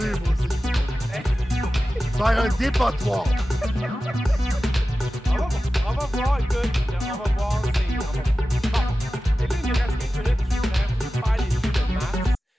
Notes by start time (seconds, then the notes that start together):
0.00 F#1 C3, open hi-hat, shaker
0.14 C3, cross-stick, closed hi-hat, shaker
0.25 B1 D3, kick, closed hi-hat, shaker
0.39 B2
0.50 B2, cross-stick, open hi-hat, shaker
0.63 B1 B3, closed hi-hat, shaker
0.75 B2, kick, clap, closed hi-hat, shaker
0.88 F#1 C3, cross-stick, closed hi-hat
1.00 C3, mid tom, open hi-hat, shaker
1.13 D3, closed hi-hat, shaker
1.25 B1 B2, kick, cross-stick, closed hi-hat, shaker
1.38 B2, closed hi-hat
1.50 B3, mid tom, open hi-hat, shaker
1.63 B1 B2, cross-stick, closed hi-hat, shaker
1.75 C3, kick, clap, closed hi-hat, shaker
1.88 C3
2.00 F#1 D3, cross-stick, mid tom, open hi-hat, shaker
2.13 B2, closed hi-hat, shaker
2.25 B1 B2, kick, closed hi-hat, shaker
2.38 B3, cross-stick, closed hi-hat
2.50 B2, kick, open hi-hat, shaker
2.63 B1 C3, closed hi-hat, shaker
2.75 C3, kick, cross-stick, clap, closed hi-hat, shaker
2.88 F#1 D3, closed hi-hat
3.00 B2, mid tom, open hi-hat, shaker
3.13 B2, cross-stick, closed hi-hat, shaker
3.25 B1 B3, kick, closed hi-hat, shaker
3.38 B2, clap, open hi-hat
3.50 B2, cross-stick, open hi-hat, shaker
3.63 B1 A3, closed hi-hat, shaker
3.75 B2, high tom
3.88 D4, high tom
4.00 B2
4.13 B3, mid tom
4.25 B1 B2, kick, cross-stick, closed hi-hat, crash, shaker
4.39 B3
4.50 B2, open hi-hat, shaker
4.63 B1 C3, cross-stick, snare, closed hi-hat, shaker
4.75 C3, kick, clap, closed hi-hat, shaker
4.88 F#1 D3, closed hi-hat, mid tom
5.00 B2, cross-stick, open hi-hat, shaker
5.13 B2, closed hi-hat, shaker
5.25 B1 B3, kick, closed hi-hat, shaker
5.38 B2, cross-stick, closed hi-hat
5.50 C3, open hi-hat, shaker
5.63 B1 C3, closed hi-hat, shaker
5.75 D3, kick, cross-stick, clap, closed hi-hat, shaker
5.88 B2
6.00 F#1 B2, open hi-hat, shaker
6.13 B3, cross-stick, closed hi-hat, shaker
6.25 B1 B2, kick, closed hi-hat, shaker
6.38 C3
6.50 C3, kick, cross-stick, open hi-hat, shaker
6.63 B1 D3, snare, closed hi-hat, shaker
6.75 B2, kick, clap, closed hi-hat, shaker
6.88 F#1 B2, cross-stick, closed hi-hat, mid tom
7.00 B3, open hi-hat, shaker
7.13 B2, closed hi-hat, shaker
7.25 B1 C3, kick, cross-stick, closed hi-hat, shaker
7.39 C3, open hi-hat
7.50 D3, mid tom, open hi-hat, shaker
7.63 B1 B2, cross-stick, closed hi-hat, shaker
7.75 B2, kick, clap, closed hi-hat, shaker
7.88 B3
8.00 F#1 B2, cross-stick, open hi-hat, shaker
8.13 C3, closed hi-hat, shaker
8.25 B1 C3, kick, closed hi-hat, shaker
8.38 D3, cross-stick
8.50 B2, open hi-hat, shaker
8.64 B1 B2, snare, closed hi-hat, shaker
8.75 B3, kick, cross-stick, clap, closed hi-hat, shaker
8.89 F#1 B2, closed hi-hat, mid tom
9.00 C3, open hi-hat, shaker
9.13 C3, cross-stick, closed hi-hat, shaker
9.25 B1 D3, kick, closed hi-hat, shaker
9.39 B2, closed hi-hat
9.50 B2, cross-stick, open hi-hat, shaker
9.63 B1 B3, closed hi-hat, shaker
9.75 B2, kick, clap, closed hi-hat, shaker
9.88 C3, cross-stick
10.00 F#1 C3, open hi-hat, shaker
10.13 D3, closed hi-hat, shaker
10.25 B1 B2, kick, cross-stick, closed hi-hat, shaker
10.38 B2, closed hi-hat
10.50 B3, kick, open hi-hat, shaker
10.63 B1 B2, cross-stick, snare, closed hi-hat, shaker
10.75 C3, kick, clap, closed hi-hat, shaker
10.88 F#1 C3, closed hi-hat, mid tom
11.00 D3, cross-stick, open hi-hat, shaker
11.14 B2, closed hi-hat, shaker
11.25 B1 B2, kick, closed hi-hat, shaker
11.38 B3, cross-stick, clap, open hi-hat
11.50 B2, mid tom, open hi-hat, shaker
11.64 B1 C3, snare, closed hi-hat, shaker
11.75 B3, kick, cross-stick, clap, closed hi-hat, shaker
11.89 F#3
12.00 F#1 B2, open hi-hat, shaker
12.13 F#3, cross-stick, closed hi-hat, shaker
12.25 B1 B3, kick, cross-stick, closed hi-hat, shaker